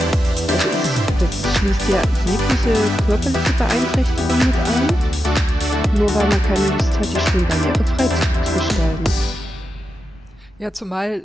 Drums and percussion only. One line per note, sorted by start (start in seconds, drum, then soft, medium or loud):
0.01 closed hi-hat soft
0.01 shaker soft
0.13 kick loud
0.13 closed hi-hat medium
0.13 ride medium
0.13 shaker soft
0.25 closed hi-hat soft
0.25 shaker soft
0.37 open hi-hat loud
0.37 shaker medium
0.49 open hi-hat medium
0.49 shaker soft
0.60 clap loud
0.60 closed hi-hat medium
0.60 ride medium
0.60 shaker soft
0.72 closed hi-hat soft
0.72 high tom medium
0.72 shaker soft
0.84 open hi-hat loud
0.84 mid tom medium
0.84 shaker medium
0.96 closed hi-hat soft
0.96 mid tom medium
0.96 shaker soft
1.08 kick loud
1.08 closed hi-hat medium
1.20 closed hi-hat soft
1.32 open hi-hat loud
1.44 closed hi-hat soft
1.56 kick loud
1.56 clap loud
1.56 closed hi-hat medium
1.68 closed hi-hat soft
1.80 open hi-hat loud
1.92 closed hi-hat soft
2.03 kick loud
2.03 closed hi-hat medium
2.15 closed hi-hat soft
2.27 open hi-hat loud
2.39 closed hi-hat soft
2.51 kick loud
2.51 clap loud
2.51 closed hi-hat medium
2.63 closed hi-hat soft
2.75 open hi-hat loud
2.87 closed hi-hat soft
2.99 kick loud
2.99 closed hi-hat medium
3.11 closed hi-hat soft
3.22 open hi-hat loud
3.34 closed hi-hat soft
3.46 kick loud
3.46 clap loud
3.46 closed hi-hat medium
3.58 closed hi-hat soft
3.70 clap medium
3.70 open hi-hat loud
3.82 closed hi-hat soft
3.94 kick loud
3.94 closed hi-hat medium
4.06 closed hi-hat soft
4.18 open hi-hat loud
4.30 open hi-hat medium
4.41 kick loud
4.41 clap loud
4.53 closed hi-hat soft
4.65 open hi-hat loud
4.77 closed hi-hat soft
4.89 kick loud
4.89 closed hi-hat medium
5.01 closed hi-hat soft
5.13 open hi-hat loud
5.25 closed hi-hat soft
5.36 kick loud
5.36 clap loud
5.36 closed hi-hat medium
5.49 closed hi-hat soft
5.61 open hi-hat loud
5.72 closed hi-hat soft
5.84 kick loud
5.84 closed hi-hat medium
5.96 closed hi-hat soft
6.08 open hi-hat loud
6.20 closed hi-hat soft
6.32 kick loud
6.32 clap loud
6.32 closed hi-hat medium
6.44 closed hi-hat soft
6.56 open hi-hat loud
6.68 closed hi-hat soft
6.80 kick loud
6.80 closed hi-hat medium
6.92 closed hi-hat soft
7.03 open hi-hat loud
7.15 closed hi-hat soft
7.27 kick loud
7.27 clap loud
7.27 closed hi-hat medium
7.39 closed hi-hat soft
7.51 clap medium
7.51 open hi-hat loud
7.63 closed hi-hat soft
7.75 kick loud
7.75 closed hi-hat medium
7.87 closed hi-hat soft
7.99 open hi-hat loud
8.11 open hi-hat medium
8.22 kick loud
8.22 clap loud
8.34 closed hi-hat soft
8.46 open hi-hat loud
8.58 closed hi-hat soft
8.70 kick loud
8.70 snare medium
9.06 kick loud
9.06 crash medium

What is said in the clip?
Also es, das schließt ja jegliche körperliche Beeinträchtigung mit ein, nur weil man keine Lust hat, die Schulen barrierefrei zu, zu gestalten. Ja, zumal